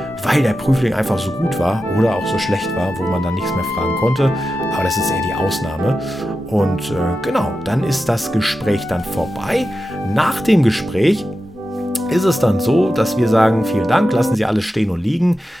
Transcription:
Already playing: tuba B1, cornet E5
0.23 tuba B1, trombone D3, french horn B3, trumpet G4, cornet D5
0.63 trombone D3, french horn B3, trumpet G4
1.03 tuba B1, trombone D3, french horn B3, trumpet G4, cornet D5
1.42 trombone D3, french horn B3, trumpet G4, cornet G5
1.82 tuba C2, trombone E3, french horn A3, trumpet A4, cornet A5
2.22 trombone E3, french horn A3, trumpet A4
2.61 tuba C2, trombone E3, french horn A3, trumpet A4
3.00 trombone E3, french horn A3, trumpet A4, cornet B5
3.39 tuba C2, trombone E3, french horn A3, trumpet A4, cornet C6
3.79 trombone E3, french horn A3, trumpet A4
4.18 tuba C#2, trombone E3, french horn A3, trumpet G4, cornet A5
4.59 trombone E3, french horn A3, trumpet G4
4.98 tuba C#2, trombone E3, french horn A3, trumpet G4
5.38 trombone E3, french horn A3, trumpet G4
5.78 tuba C#2, trombone E3, french horn A3, trumpet G4, cornet E5
6.18 trombone E3, french horn A3, trumpet G4
6.57 tuba D2, trombone D3, french horn A3, trumpet F#4, cornet A4
6.98 trombone D3, french horn A3, trumpet F#4
7.38 tuba E2, trombone B2, french horn G3, trumpet G4
7.79 trombone B2, french horn G3, trumpet G4, cornet C5
8.21 tuba D2, trombone D3, french horn C4, trumpet F#4, cornet D5
8.62 trombone D3, french horn C4, trumpet F#4, cornet F#5
9.05 tuba G2, trombone D3, french horn B3, trumpet G4, cornet G5
9.47 trombone D3, french horn B3, trumpet G4
9.89 tuba G2, trombone D3, french horn B3, trumpet G4
10.31 trombone D3, french horn B3, trumpet G4
10.73 tuba G2, trombone D3, french horn B3, trumpet G4
11.15 trombone D3, french horn B3, trumpet G4
11.56 tuba G2, french horn B3, trombone B3, trumpet G4, cornet D5
11.97 trumpet B4
12.38 trumpet D5
12.79 french horn D4, trumpet C5
13.20 french horn E4, trumpet B4
13.61 french horn D4
14.02 tuba A1, french horn C4, trombone C4

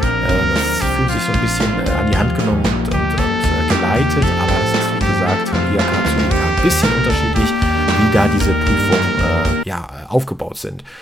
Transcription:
Already playing: clean electric guitar C4
0.01 picked electric bass A#1, steel-string acoustic guitar F3 C4 D4 A#4, clean electric guitar F3, trumpet A#4, kick, closed hi-hat
0.28 steel-string acoustic guitar A#2 D3 F3 C4 D4 A#4, clean electric guitar C4, kick, closed hi-hat
0.42 picked electric bass D2
0.55 clean electric guitar F3, snare, closed hi-hat
0.80 picked electric bass C2, steel-string acoustic guitar F3 C4 D4 A#4, clean electric guitar C4, trumpet G4, kick, closed hi-hat
1.07 steel-string acoustic guitar F3 C4 D4 A#4, clean electric guitar F3, trumpet F4, closed hi-hat
1.32 picked electric bass A#1, steel-string acoustic guitar F3 C4 D4 A#4, clean electric guitar A#3, kick, closed hi-hat
1.46 clean electric guitar C4
1.60 clean electric guitar F3, snare, closed hi-hat
1.72 steel-string acoustic guitar A#2 D3 F3 C4 D4 A#4
1.86 picked electric bass D2, clean electric guitar C4, trumpet F4, kick, closed hi-hat
2.12 picked electric bass D#2, steel-string acoustic guitar F3 A#3 F4 G4, clean electric guitar F3, kick, closed hi-hat
2.39 steel-string acoustic guitar D#3 F3 A#3 F4 G4, clean electric guitar D#4, clap, closed hi-hat
2.51 picked electric bass D#2
2.64 picked electric bass A#1, clean electric guitar A#3, snare, clap, closed hi-hat
2.91 picked electric bass D2, steel-string acoustic guitar F3 A#3 F4 G4, clean electric guitar D#4, trumpet G4, kick, closed hi-hat
3.17 steel-string acoustic guitar F3 A#3 F4 G4, clean electric guitar A#3, trumpet A4, kick, closed hi-hat
3.43 picked electric bass D#2, steel-string acoustic guitar F3 A#3 F4 G4, clean electric guitar D#4, kick, closed hi-hat
3.70 picked electric bass F2, clean electric guitar A#3, trumpet G4, snare, clap, closed hi-hat
3.83 steel-string acoustic guitar D#3 F3 A#3 F4 G4
3.96 picked electric bass D#2, clean electric guitar D#4, closed hi-hat
4.21 picked electric bass F2, clean electric guitar F3, steel-string acoustic guitar A3 C4 F4 G4, trumpet A4, kick, closed hi-hat
4.48 steel-string acoustic guitar F3 A3 C4 F4 G4, clean electric guitar C4, kick, clap, closed hi-hat
4.61 picked electric bass A2
4.74 clean electric guitar A3, snare, clap, closed hi-hat
4.99 picked electric bass G2, steel-string acoustic guitar A3 C4 F4 G4, clean electric guitar C4, trumpet G4, kick, closed hi-hat
5.26 steel-string acoustic guitar A3 C4 F4 G4, clean electric guitar A3, trumpet A4, snare
5.46 trumpet G4
5.52 picked electric bass F2, steel-string acoustic guitar A3 C4 F4 G4, clean electric guitar C4, trumpet F4, snare
5.78 clean electric guitar A3, trumpet F4, snare, clap
5.91 steel-string acoustic guitar F3 A3 C4 F4 G4, snare
6.05 picked electric bass D2, clean electric guitar C4, snare
6.18 snare
6.31 picked electric bass D#2, steel-string acoustic guitar D#3 G3 A#3 D4 G4, trumpet G4, kick, crash
6.57 steel-string acoustic guitar D#3 G3 A#3 D4 G4, clean electric guitar C4, kick, closed hi-hat
6.70 picked electric bass D#2, clean electric guitar D4
6.83 picked electric bass A#1, clean electric guitar A#3, trumpet A#4, snare, clap, closed hi-hat
6.97 steel-string acoustic guitar A#3 D4 G4
7.10 picked electric bass D2, clean electric guitar D4, trumpet A4, kick, closed hi-hat
7.35 steel-string acoustic guitar G3 A#3 D4, clean electric guitar A#3, trumpet G4, kick, closed hi-hat
7.39 steel-string acoustic guitar G4
7.62 picked electric bass D#2, clean electric guitar G4, kick, closed hi-hat
7.75 steel-string acoustic guitar D#3 G3 A#3 D4 G4
7.87 picked electric bass F2, clean electric guitar D4, snare, clap, closed hi-hat
8.01 steel-string acoustic guitar A#3 D4 G4
8.13 picked electric bass D#2, clean electric guitar A#3, open hi-hat
8.40 picked electric bass D#2, steel-string acoustic guitar D#3 G3 A#3 D4 G4, clean electric guitar D#3, trumpet A#4, kick, closed hi-hat
8.66 steel-string acoustic guitar D#3 G3 A#3 D4 G4, clean electric guitar D4, kick, closed hi-hat
8.78 picked electric bass G2
8.92 clean electric guitar A#3, snare, clap, closed hi-hat
9.05 steel-string acoustic guitar A#3 D4 G4
9.18 picked electric bass F2, clean electric guitar C4, kick, closed hi-hat
9.31 clean electric guitar D4
9.44 steel-string acoustic guitar G3 A#3 D4 G4, clean electric guitar A#3, kick, closed hi-hat

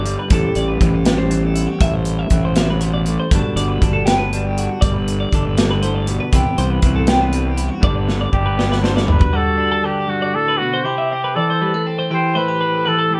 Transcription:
Already playing: fingered electric bass G1, clean electric guitar D3 D4 D5
0.06 clean electric guitar G2, closed hi-hat
0.19 clean electric guitar B4
0.30 fingered electric bass A1, clean electric guitar A2 E3 G3 C4 G4 A4, kick, closed hi-hat
0.55 fingered electric bass A1, clean electric guitar D5, closed hi-hat
0.68 clean electric guitar B4
0.81 fingered electric bass A1, clean electric guitar E3 C4, kick, closed hi-hat
0.94 clean electric guitar A4
1.05 clean electric guitar G3 G4, snare, closed hi-hat
1.18 clean electric guitar C5
1.30 clean electric guitar E2 C4, closed hi-hat
1.43 clean electric guitar A4
1.55 clean electric guitar E4, closed hi-hat
1.67 clean electric guitar F#4 G4
1.81 fingered electric bass A1, clean electric guitar A2 E5, kick, closed hi-hat
1.94 clean electric guitar C5
2.05 closed hi-hat
2.19 clean electric guitar E5
2.30 fingered electric bass A1, clean electric guitar E3 C4, kick, closed hi-hat
2.45 clean electric guitar C5
2.56 clean electric guitar C3 E5, snare, closed hi-hat
2.70 clean electric guitar B4
2.81 clean electric guitar B2 C5, closed hi-hat
2.94 clean electric guitar D5
3.06 clean electric guitar A2, closed hi-hat
3.20 clean electric guitar C5
3.31 fingered electric bass G1, clean electric guitar G2 D3 B3 D4 A4, kick, closed hi-hat
3.35 clean electric guitar F#4
3.56 fingered electric bass G1, clean electric guitar D5, closed hi-hat
3.68 clean electric guitar B4
3.82 fingered electric bass G1, clean electric guitar D3 D4, kick, closed hi-hat
3.93 clean electric guitar A4
4.06 clean electric guitar B3 G4, snare, closed hi-hat
4.18 clean electric guitar B4
4.33 clean electric guitar G2 D4, closed hi-hat
4.44 clean electric guitar G4
4.58 clean electric guitar F#4, closed hi-hat
4.70 clean electric guitar F#4
4.81 fingered electric bass G1, clean electric guitar G2 D5, kick, closed hi-hat
4.94 clean electric guitar B4
5.08 closed hi-hat
5.20 clean electric guitar D5
5.33 fingered electric bass G1, clean electric guitar D3 D4, kick, closed hi-hat
5.45 clean electric guitar B4
5.58 clean electric guitar G2 D5, snare, closed hi-hat
5.71 clean electric guitar B4
5.83 clean electric guitar A2 C5, closed hi-hat
5.95 clean electric guitar D5
6.07 clean electric guitar B2, closed hi-hat
6.20 clean electric guitar B4
6.33 fingered electric bass C2, clean electric guitar C3 E3 B3 C4 E4 G4, kick, closed hi-hat
6.58 fingered electric bass C2, clean electric guitar C5, closed hi-hat
6.70 clean electric guitar B4
6.82 fingered electric bass C2, clean electric guitar E3 C4, kick, closed hi-hat
6.96 clean electric guitar A4
7.07 clean electric guitar B3 G4, snare, closed hi-hat
7.21 clean electric guitar B4
7.33 clean electric guitar G2 C4, closed hi-hat
7.47 clean electric guitar G4
7.57 clean electric guitar E4, closed hi-hat
7.68 clean electric guitar F#4
7.80 fingered electric bass G1, clean electric guitar G2 D3 B3 D4 D5, kick, high tom
7.96 clean electric guitar B4
8.09 snare
8.21 clean electric guitar D5
8.32 fingered electric bass G1, clean electric guitar D3 D4, trumpet G4, kick
8.46 clean electric guitar B4
8.57 clean electric guitar B3 D5, snare
8.72 clean electric guitar B4, snare
8.82 clean electric guitar G2 D4 C5, snare
8.96 clean electric guitar D5, snare
9.07 clean electric guitar E4, floor tom
9.11 trumpet B4
9.19 clean electric guitar F#4 B4, kick
9.33 clean electric guitar G2 F#4 D5, trumpet A4
9.57 clean electric guitar D4 B4
9.72 clean electric guitar A4
9.83 clean electric guitar D3 B4, trumpet G4
9.98 clean electric guitar A4
10.07 clean electric guitar G2, trumpet F#4
10.22 clean electric guitar D5
10.34 clean electric guitar A2, trumpet A4
10.48 clean electric guitar B4
10.58 trumpet F#4
10.62 clean electric guitar B2
10.73 clean electric guitar C5
10.84 clean electric guitar C3 E4, trumpet G4
10.98 clean electric guitar E5
11.11 clean electric guitar C4 C5
11.24 clean electric guitar B4
11.35 clean electric guitar E3 D5, trumpet A4
11.50 clean electric guitar C5
11.62 clean electric guitar G3 B4
11.74 clean electric guitar A3
11.86 clean electric guitar C4 A4
11.99 clean electric guitar C5
12.11 clean electric guitar E3 G4, trumpet C5
12.35 clean electric guitar A2 E4 C5, trumpet B4
12.48 clean electric guitar G4
12.61 clean electric guitar C4 B4
12.74 clean electric guitar A4
12.85 clean electric guitar E3 B4, trumpet A4
12.98 clean electric guitar A4
13.11 clean electric guitar A2, trumpet G4

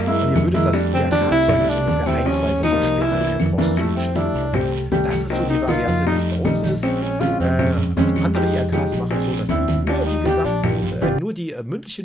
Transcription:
Already playing: fingered electric bass F#2, tenor saxophone A#3
0.07 upright piano G#3 A#3 E4
0.16 high conga
0.35 fingered electric bass F2, high bongo, low bongo, high conga, short guiro, claves
0.54 upright piano G#3 A#3 E4, high bongo, high conga, short guiro
0.73 upright piano G3 A3 D4, high bongo, high conga, long guiro, claves
0.92 tenor saxophone C4, high bongo, high conga
1.11 tenor saxophone D4, high bongo, high conga, short guiro
1.21 upright piano G3 A3 C4
1.30 fingered electric bass C2, tenor saxophone E4, high bongo, high conga, short guiro
1.49 high bongo, high conga, low conga, long guiro, claves
1.58 upright piano G3 A3 D4
1.68 tenor saxophone D4, high conga
1.87 fingered electric bass D#2, high bongo, low bongo, high conga, short guiro
2.06 upright piano G3 A3 E4, tenor saxophone C4, high bongo, high conga, short guiro, claves
2.25 upright piano F3 G3 C#4, tenor saxophone C#4, high bongo, high conga, long guiro
2.44 high bongo, high conga
2.63 tenor saxophone D#4, high bongo, high conga, short guiro, claves
2.72 upright piano F3 G3 A#3
2.82 fingered electric bass C2, high bongo, short guiro
3.01 tenor saxophone E4, high bongo, high conga, long guiro
3.11 upright piano E3 A#3 D4
3.20 high bongo, high conga
3.39 fingered electric bass F2, low bongo, high conga, short guiro, claves
3.58 upright piano E3 A#3 D4, low bongo, high conga, short guiro
3.77 upright piano G3 A3 E4, tenor saxophone A3, high bongo, high conga, long guiro, claves
3.96 tenor saxophone C4, high bongo, high conga
4.15 upright piano G3 A3 E4, tenor saxophone D4, high bongo, high conga, short guiro
4.34 fingered electric bass C2, high bongo, high conga, short guiro
4.53 upright piano G3 A3 G4, tenor saxophone C4, high bongo, high conga, low conga, long guiro, claves
4.72 high conga
4.91 fingered electric bass C2, upright piano G3 A3 G4, high bongo, low bongo, high conga, short guiro
5.11 high bongo, high conga, short guiro, claves
5.30 upright piano F#3 A#3 D#4, tenor saxophone C4, high bongo, high conga, long guiro
5.49 tenor saxophone D#4, high bongo, high conga
5.68 upright piano F#3 A#3 D#4, tenor saxophone F4, high bongo, high conga, short guiro, claves
5.87 fingered electric bass F2, high bongo, high conga, short guiro
6.06 upright piano G3 A3 D#4, tenor saxophone D#4, high bongo, high conga, long guiro
6.25 high conga
6.44 fingered electric bass A#1, upright piano G3 A3 D#4, high bongo, low bongo, high conga, short guiro, claves
6.64 high bongo, high conga, short guiro
6.83 upright piano G#3 C4 C#4, tenor saxophone C4, high bongo, high conga, long guiro, claves
7.02 tenor saxophone C#4, high bongo, high conga
7.20 upright piano G#3 C4 C#4, tenor saxophone F4, high bongo, high conga, short guiro
7.39 fingered electric bass F2, tenor saxophone C4, high bongo, high conga, short guiro
7.59 upright piano G#3 C4 C#4, high bongo, high conga, low conga, long guiro, claves
7.78 high conga, low conga
7.97 fingered electric bass F2, upright piano G#3 C4 C#4, high bongo, low bongo, high conga, short guiro
8.16 high bongo, high conga, short guiro, claves
8.35 upright piano G#3 D#4 G4, high bongo, high conga, long guiro
8.53 high bongo, high conga
8.72 upright piano G#3 D#4 G4, high bongo, high conga, short guiro, claves
8.92 fingered electric bass A#1, high bongo, high conga, short guiro
9.11 upright piano C4 D4 G#4, high bongo, high conga, long guiro
9.30 high conga
9.49 fingered electric bass D#2, upright piano C4 D4 E4, high bongo, low bongo, high conga, short guiro, claves
9.68 high bongo, high conga, short guiro
9.87 upright piano D4 F4 G4, tenor saxophone D4, high bongo, high conga, long guiro, claves
10.06 tenor saxophone D#4, high bongo, high conga
10.25 upright piano D4 F4 G4, tenor saxophone G4, high bongo, high conga, short guiro
10.44 fingered electric bass A#1, tenor saxophone D4, high bongo, high conga, short guiro
10.63 upright piano D4 F4 G4, high bongo, high conga, low conga, long guiro, claves
10.83 high conga, low conga
11.01 fingered electric bass G1, upright piano D4 F4 G4, high bongo, low bongo, high conga, short guiro

